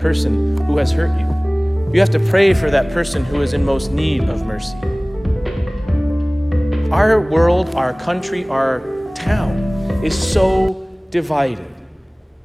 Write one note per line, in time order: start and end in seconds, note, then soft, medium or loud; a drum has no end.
0.00 0.77 D2 loud
0.00 2.44 D3 medium
0.00 2.47 A3 medium
0.00 2.49 D4 medium
0.07 0.27 A4 medium
0.29 0.58 G4 medium
0.60 0.80 F#4 medium
0.81 1.83 D2 loud
0.81 1.01 E4 medium
1.03 1.42 F#4 medium
1.45 1.74 G4 medium
1.76 1.96 A4 medium
1.87 2.31 A2 loud
1.97 2.07 A4 medium
2.08 2.28 G4 medium
2.29 2.49 F#2 loud
2.29 2.49 F#4 medium
2.45 5.82 E3 medium
2.45 5.84 G3 medium
2.50 3.11 E1 loud
2.50 5.86 B2 medium
2.50 2.70 E5 medium
2.50 kick loud
2.50 closed hi-hat medium
2.56 5.87 E4 medium
2.71 3.11 D5 medium
2.82 closed hi-hat medium
3.14 3.36 E1 loud
3.14 3.43 C5 medium
3.14 kick medium
3.14 cross-stick loud
3.14 closed hi-hat medium
3.35 3.55 E2 medium
3.35 snare loud
3.35 clap medium
3.46 3.65 B4 medium
3.56 3.89 E1 loud
3.56 kick loud
3.56 closed hi-hat medium
3.66 3.96 A4 medium
3.66 closed hi-hat medium
3.88 3.98 E2 loud
3.98 4.19 E2 loud
3.98 4.18 G4 medium
3.98 kick medium
3.98 cross-stick loud
3.98 closed hi-hat medium
4.19 4.80 E1 loud
4.19 4.39 E4 medium
4.19 kick loud
4.19 closed hi-hat medium
4.41 4.80 F#4 medium
4.62 closed hi-hat medium
4.83 5.16 E1 loud
4.83 5.13 G4 medium
4.83 kick medium
4.83 cross-stick loud
4.83 closed hi-hat medium
5.14 5.25 B1 loud
5.14 5.34 A4 medium
5.25 5.55 E1 loud
5.25 kick loud
5.25 closed hi-hat medium
5.36 5.65 B4 medium
5.46 snare loud
5.46 clap loud
5.57 5.79 E1 loud
5.57 kick medium
5.57 closed hi-hat medium
5.67 5.87 C5 medium
5.67 cross-stick loud
5.67 open hi-hat medium
5.78 5.88 B1 loud
5.78 closed hi-hat loud
5.83 9.20 D3 medium
5.88 6.49 D2 loud
5.88 9.23 A3 medium
5.88 6.08 D5 medium
5.88 kick loud
5.88 closed hi-hat medium
5.94 9.25 D4 medium
6.10 6.49 C5 medium
6.20 closed hi-hat medium
6.52 6.92 D2 loud
6.52 6.82 B4 medium
6.52 kick medium
6.52 cross-stick loud
6.52 closed hi-hat medium
6.73 snare loud
6.73 clap medium
6.84 7.03 A4 medium
6.94 7.35 D3 loud
6.94 kick loud
6.94 closed hi-hat medium
7.05 7.35 G4 medium
7.05 closed hi-hat medium
7.36 7.57 D2 loud
7.36 7.56 F#4 medium
7.36 kick medium
7.36 cross-stick loud
7.36 closed hi-hat medium
7.58 7.77 E4 medium
7.79 8.18 F#4 medium
8.21 8.51 G4 medium
8.53 8.72 A4 medium
8.73 8.83 A4 medium
8.84 9.04 G4 medium
9.06 9.25 F#4 medium
9.21 10.69 E3 medium
9.21 10.69 G3 medium
9.26 9.87 E1 loud
9.26 10.69 B2 medium
9.26 10.69 G3 medium
9.26 10.69 E5 medium
9.26 9.46 E5 medium
9.26 10.69 B5 medium
9.26 kick loud
9.26 closed hi-hat medium
9.32 10.69 E4 medium
9.47 9.87 D5 medium
9.58 closed hi-hat medium
9.90 10.13 E1 loud
9.90 10.20 C5 medium
9.90 kick medium
9.90 cross-stick loud
9.90 closed hi-hat medium
10.11 10.31 E2 loud
10.11 snare loud
10.11 clap medium
10.22 10.41 B4 medium
10.32 10.65 E1 loud
10.32 kick loud
10.32 closed hi-hat medium
10.42 10.69 A4 medium
10.42 closed hi-hat medium
10.64 10.69 E2 loud